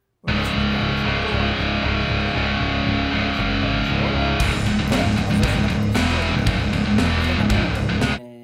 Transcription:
0.27 C#1 C#2 G#2 C#3
0.56 C#1
0.81 C#1
1.05 C#1 C#2 G#2 C#3
1.32 C#1
1.58 C#1
1.83 C#1 C#2 G#2 C#3
2.09 C#1
2.34 C#1 C#2 G#2 C#3
2.60 C#1
2.87 C#1
3.12 C#1 C#2 G#2 C#3
3.39 F#1
3.63 G#1
3.89 C#1 C#2 G#2 C#3
4.14 C#2
4.40 C#1 C#2 G#2, kick, crash
4.54 C#1 C#2 G#2
4.66 C#1 C#2 G#2, crash
4.79 C#1 C#2 G#2
4.91 F#1 F#2 C#3, snare, crash
5.05 C#1 C#2 G#2
5.17 C#1 C#2 G#2, crash
5.30 C#1 C#2 G#2
5.43 G#1 G#2 D#3, kick, crash
5.56 C#1 C#2 G#2
5.70 C#1 C#2 G#2, crash
5.95 E1 E2 B2 E3, snare, crash
6.22 crash
6.34 C#1 C#2 G#2
6.47 F#1 F#2 C#3, kick, crash
6.58 C#1 C#2 G#2
6.72 C#1 C#2 G#2, crash
6.85 C#1 C#2 G#2
6.97 E1 E2 B2 E3, snare, crash
7.24 crash
7.36 C#1 C#2 G#2
7.50 C#1 C#2 G#2, kick, crash
7.63 C#1 C#2 G#2
7.75 crash
7.89 C#1 C#2 G#2
8.01 C#2 C#3 G#3, snare, crash
8.14 C#1 C#2 G#2

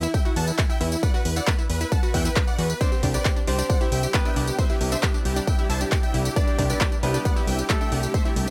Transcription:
0.03 E4, closed hi-hat, tambourine
0.14 E5 G5, kick, closed hi-hat, tambourine
0.25 E4 F#4, closed hi-hat, tambourine
0.36 E2 F#5 A5, open hi-hat
0.47 E4, closed hi-hat, tambourine
0.58 E4, kick, clap, closed hi-hat, tambourine
0.69 E4 E5 G5, closed hi-hat, tambourine
0.81 E2 E4, open hi-hat
0.92 E4, closed hi-hat, tambourine
1.03 B4 D5 F#5, kick, closed hi-hat, tambourine
1.14 F#4 B4, closed hi-hat, tambourine
1.25 E2 B4, open hi-hat
1.36 E4 D5 F#5, closed hi-hat, tambourine
1.47 B4 F#5, kick, clap, closed hi-hat, tambourine
1.59 E4, closed hi-hat, tambourine
1.70 E2 B4, open hi-hat
1.81 E4 B4, closed hi-hat, tambourine
1.92 F#5 A5, kick, closed hi-hat, tambourine
2.03 F#4 B4, closed hi-hat, tambourine
2.14 E2 E5 F#5 G5, kick, open hi-hat
2.25 E4 B4, closed hi-hat, tambourine
2.36 B4, kick, clap, closed hi-hat, tambourine
2.47 D5 F#5, closed hi-hat, tambourine
2.58 E2 F#4 B4, open hi-hat
2.70 B4, closed hi-hat, tambourine
2.81 C3 G3 C4 D4 E4 B4 C5 D5, kick, closed hi-hat, tambourine
2.92 G4, closed hi-hat, tambourine
3.03 C2 D4 G4, kick, open hi-hat
3.14 G4 B4 D5, closed hi-hat, tambourine
3.25 G4 D5, kick, clap, closed hi-hat, tambourine
3.36 D4, closed hi-hat, tambourine
3.47 C2 C4 D4 G4 C5, open hi-hat
3.58 D4 G4, closed hi-hat, tambourine
3.70 D5 F#5, kick, closed hi-hat, tambourine
3.81 E4 G4, closed hi-hat, tambourine
3.92 C2 E5 G5, open hi-hat
4.03 G4, closed hi-hat, tambourine
4.14 B3 G4 B4, kick, clap, closed hi-hat, tambourine
4.25 D4 E5 G5, closed hi-hat, tambourine
4.36 C2 D4 G4, open hi-hat
4.47 G4, closed hi-hat, tambourine
4.58 C5 E5, kick, closed hi-hat, tambourine
4.70 E4 G4, closed hi-hat, tambourine
4.81 C2 G4, open hi-hat
4.92 D4 C5 E5, closed hi-hat, tambourine
5.03 G4 E5, kick, clap, closed hi-hat, tambourine
5.14 D4, closed hi-hat, tambourine
5.25 C2 G4, open hi-hat
5.36 D4 G4, closed hi-hat, tambourine
5.47 E5 G5, kick, closed hi-hat, tambourine
5.58 E4 G4, closed hi-hat, tambourine
5.70 C2 C5 E5 A5, open hi-hat
5.81 D4 G4, closed hi-hat, tambourine
5.92 G4, kick, clap, closed hi-hat, tambourine
6.03 E5 G5, closed hi-hat, tambourine
6.14 C2 E4 G4, open hi-hat
6.25 G4, closed hi-hat, tambourine
6.36 D4 B4 D5, kick, closed hi-hat, tambourine
6.47 G4, closed hi-hat, tambourine
6.58 C2 D4 G4, kick, open hi-hat
6.70 G4 B4 D5, closed hi-hat, tambourine
6.81 G4 D5, kick, clap, closed hi-hat, tambourine
6.92 D4, closed hi-hat, tambourine
7.03 C2 B3 D4 G4 B4, open hi-hat
7.14 D4 G4, closed hi-hat, tambourine
7.25 D5 F#5, kick, closed hi-hat, tambourine
7.36 E4 G4, closed hi-hat, tambourine
7.47 C2 E5 G5, open hi-hat
7.58 G4, closed hi-hat, tambourine
7.70 A3 G4 A4, kick, clap, closed hi-hat, tambourine
7.81 D4 E5 G5, closed hi-hat, tambourine
7.92 C2 D4 G4, open hi-hat
8.03 G4, closed hi-hat, tambourine
8.14 C5 E5, kick, closed hi-hat, tambourine
8.25 E4 G4, closed hi-hat, tambourine
8.36 C2 G4, open hi-hat
8.47 D4 E5

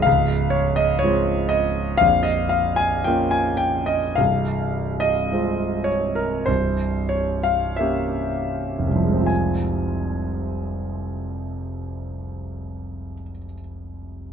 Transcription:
0.00 C#1 F5
0.06 C#2
0.50 C#5
0.76 D#5
0.99 G#3 C#5
1.03 C4 F4
1.49 D#5
1.98 A#0 A#1 F5
2.23 D#5
2.49 F5
2.76 G#5
3.04 A#3 C#4 F4 G5
3.31 G#5
3.57 G5
3.86 D#5
4.15 C1 C2 F5
5.00 D#5
5.32 G#3 C4 F4
5.84 C#5
6.15 A#4
6.46 C1 C2 C5
7.09 C#5
7.43 F5
7.76 A#3 C#4 G4 E5
8.79 F1
8.87 C2
8.96 F3
9.04 G#3
9.12 C4
9.21 F4
9.26 G#5

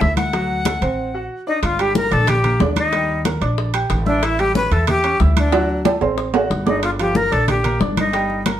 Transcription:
0.00 D2 E4 E5, high bongo, low bongo, high conga
0.17 F#5, high conga, high timbale
0.33 F#3 F#4, high bongo, high conga, high timbale
0.50 high conga
0.65 A3 A4, high bongo, high conga, high timbale
0.81 A1 C4 C5, high bongo, high conga, high timbale
1.14 F#4 F#5
1.47 D4 D#4 D5
1.63 G1 F4, high bongo, high conga, high timbale
1.79 G3 G4 G5, high conga, high timbale
1.95 A#3 A#4 A#5, high bongo, high conga
2.11 A#1 D4 A4 D5 D6, high timbale
2.27 G4, high bongo, high conga, low conga, high timbale
2.43 A#3 A#4 A#5, high conga, low conga, high timbale
2.60 D#2 D4 D5 D6, high bongo, low bongo, high conga, low timbale
2.76 D#4, high conga, high timbale
2.92 G3 G4 G5, high bongo, high conga, high timbale
3.09 high conga
3.25 A#3 A#4 A#5, high bongo, high conga, high timbale
3.41 A#1 D4 D5 D6, high bongo, high conga, high timbale
3.57 high bongo, high conga
3.74 G4 G5 G6, high bongo, high conga, high timbale
3.90 A1, high bongo, low bongo, high conga, high timbale
4.06 D4 E4 E5 E6, high bongo, high conga
4.23 E4, high bongo, high conga, high timbale
4.39 G3 G4 G5, high conga, high timbale
4.55 C#4 B4 C#5 C#6, high bongo, high conga
4.71 E2 E4 A4 E5 E6, high timbale
4.87 G4, high bongo, high conga, low conga, high timbale
5.04 C#4 C#5 C#6, high conga, high timbale
5.20 D2 E4 E5 E6, high bongo, low bongo, high conga
5.37 D4, high conga, high timbale
5.52 F#3 F#4 F#5, high bongo, high conga, high timbale
5.69 high conga
5.85 A3 A4 A5, high bongo, high conga, high timbale
6.01 A1 C4 C5 C6, high bongo, high conga, low timbale
6.18 high bongo, high conga
6.34 F#4 F#5 F#6, high bongo, high conga, low timbale
6.50 G1, high bongo, low bongo, high conga
6.66 D4 D#4 D5 D6, high bongo, high conga, low timbale
6.83 F4, high bongo, high conga, high timbale
6.99 F3 F4 G4 F5, high conga, high timbale
7.15 A#3 A#4 A#5, high bongo, high conga
7.31 A#1 D4 A4 D5 D6, high timbale
7.48 G4, high bongo, high conga, low conga, high timbale
7.63 A#3 A#4 A#5, high conga, low conga, high timbale
7.80 G1 D4 D5 D6, high bongo, low bongo, high conga
7.97 D#4, high conga, high timbale
8.13 G3 G4 G5, high bongo, high conga, high timbale
8.30 high conga
8.46 A#3 A#4 A#5, high bongo, high conga, high timbale

